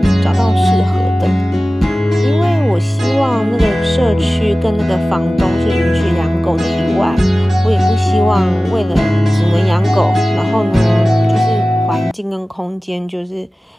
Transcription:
0.03 F#2 F#3 G#3 C#4 F#4 G#4
0.33 F#4
0.63 F#3 G#3 C#4 F#4
0.93 G#3 C#4 F#4
1.23 F#3 G#3 C#4 F#4
1.52 G#3 C#4 F#4
1.81 G#2 C#3 G#3 C#4 E4 G#4
2.11 E4
2.41 G#3 C#4 E4 G#4
2.99 G#3 C#4 E4 G#4
3.03 G#4
3.31 G#3 C#4 E4 G#4
3.59 E2 B2 E3 G#3 B3 E4
4.19 E3 G#3 B3 E4
4.79 E3 G#3 B3 E4
5.38 E2 B2 E3 G#3 B3 E4
5.70 E4
5.98 E3 G#3 B3 E4
6.58 E3 G#3 B3 E4 G#4
6.87 E3 G#3 B3 E4
7.16 F#2 F#3 G#3 C#4 F#4 G#4
7.49 F#4
7.76 F#3 G#3 C#4 F#4
8.06 G#3 C#4 F#4
8.35 F#3 G#3 C#4 F#4
8.65 G#3 C#4 F#4
8.96 G#2 C#3 G#3 C#4 E4 G#4
9.26 E4
9.54 G#3 C#4 E4 G#4
9.84 G#3 C#4 E4 F#4 G#4
10.14 G#3 C#4 E4 G#4
10.44 G#3 C#4 E4 G#4
10.74 A2 E3 A3 C4 E4 G#4
11.05 F#4
11.33 E3 A3 C4 E4 F#4
11.91 E3 A3 C4 E4

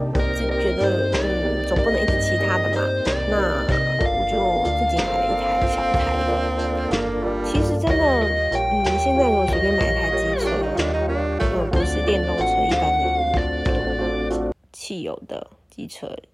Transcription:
Already playing: C3 A#3 D4 D#4 G4 A5
0.12 C2 A#3 C4 D#4 G4 A#4 D5, kick, closed hi-hat
0.20 A#4
0.47 D#4 G4 A#4 D5
0.51 A#4
0.80 G2 D#4 G4 A#4 C5 D5, closed hi-hat
1.11 C2 D#4 G4 A#4 D5, snare, closed hi-hat
1.44 D#4 G4 A#4 D5
1.76 D#4 G4 A#4 D5 D#5, kick, closed hi-hat
2.07 G2 D#4 G4 A#4 D5, kick, closed hi-hat
2.39 D#4 G4 A#4 D5
2.71 D#4 G4 A#4 D5, closed hi-hat
2.76 C5
3.04 C2 D#4 G4 A#4 D5, snare, closed hi-hat
3.35 D#4 G4 A#4 D5
3.66 C3 D#4 G4 A#4 D5, kick, closed hi-hat
3.71 D#5, snare
3.98 G1 A#3 D4 F4 A4 A#4 D5, kick, closed hi-hat
4.06 F5
4.31 F4 A4 A#4 D5
4.63 D2 F4 A4 A#4 D5, closed hi-hat
4.96 G1 C4 F4 A4 A#4 C5, snare, closed hi-hat
5.28 F4 A4 A#4 D5
5.61 F4 A4 A#4 C5, kick, closed hi-hat
5.93 D2 F4 A4 A#4 F5, kick, closed hi-hat
6.26 F4 A4 A#4 D5
6.58 F4 A4 A#4 D5, closed hi-hat
6.90 G1 A#3 F4 A4 A#4 F5, snare, closed hi-hat
7.22 G3 F4 A4 A#4 D5
7.55 G2 F4 A4 A#4 D5, kick, closed hi-hat
7.86 D#2 G3 F4 G4 A#4 C#5, kick, closed hi-hat
7.91 D#5
8.19 F4 G4 A#4 D#5
8.51 A#1 F4 G4 A#4 C#5 G5, closed hi-hat
8.83 D#2 F4 G4 A#4 C#5 G5, snare, closed hi-hat
9.15 F4 G4 A#4 C#5
9.48 F4 G4 A#4 C#5, kick, closed hi-hat
9.53 D#5
9.79 A#1 F4 G4 A#4 C#5, kick, closed hi-hat
10.11 F4 G4 A#4 C#5
10.42 F4 G4 A#4 C#5, closed hi-hat
10.46 D4
10.63 D#4
10.75 D#2 D4 F4 G4 A#4 D#5, snare, closed hi-hat
10.94 D#4
11.07 D4 F4 G4 A#4 C#5
11.39 A1 A3 F4 G4 A#4 C#5, kick, closed hi-hat
11.71 D2 A3 C4 D4 F4 F#4 A4 C5, kick, closed hi-hat
11.76 D5
12.04 F4 F#4 A4 C5
12.09 D5
12.37 A1 F4 F#4 A4 C5 F#5, closed hi-hat
12.69 D2 F4 F#4 A4 C5 F#5, snare, closed hi-hat
13.03 F4 F#4 A4 C5
13.18 F5
13.34 F4 F#4 A4 C5 D5, kick, closed hi-hat
13.65 A1 F4 F#4 A4 C5, kick, closed hi-hat
13.98 F4 F#4 A4 C5
14.30 F4 F#4 A4 D5, closed hi-hat

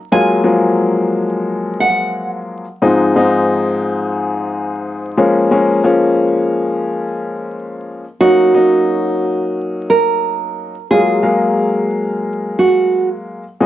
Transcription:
0.12 F#3 G#3 A#3 F4 G#5
0.44 F3 F#3 G#3 A#3
1.80 F#5
2.82 G#2 F3 G#3 C4 D#4
3.16 G#2 F3 G#3 C4 D#4
5.17 F3 G#3 A#3 C#4
5.51 F3 G#3 A#3 C#4
5.84 F3 G#3 A#3 C#4
8.21 F#3 A#3 C#4 D#4 F#4
8.54 F#3 A#3 C#4 D#4
9.90 A#4
10.91 F#3 G#3 A#3 F4 G#4
11.22 F#3 G#3 A#3 F5
12.59 F#4
13.60 G#2 F3 G#3 C4 D#4

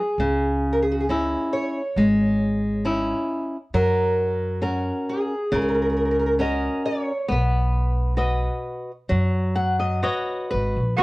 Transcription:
Already playing: G#4
0.18 C#2 C#3
0.73 A#4
0.82 G#4
0.91 F#4
1.00 G#4
1.09 C#4 D#4 E4
1.53 C#5
1.96 G#1 G#3
2.85 C#4 D#4 E4
3.74 F#2 F#3 A#4
4.62 C#4 F#4 A#4
5.09 G#4
5.52 C#2 C#3 A#4
5.62 A#4
5.68 A#4
5.74 A#4
5.82 A#4
5.89 A#4
5.97 A#4
6.05 A#4
6.11 A#4
6.19 A#4
6.26 A#4
6.39 C#4 F#4 A#4 D#5
6.85 C#5
7.28 B1 B3 B4
8.17 F#4 B4 D#5
9.09 F#2 F#3
9.56 F#5
9.80 D#5
10.03 F#4 B4 C#5 D#5
10.51 G#1 B4
10.77 A#1
10.98 B1 B3 F#4

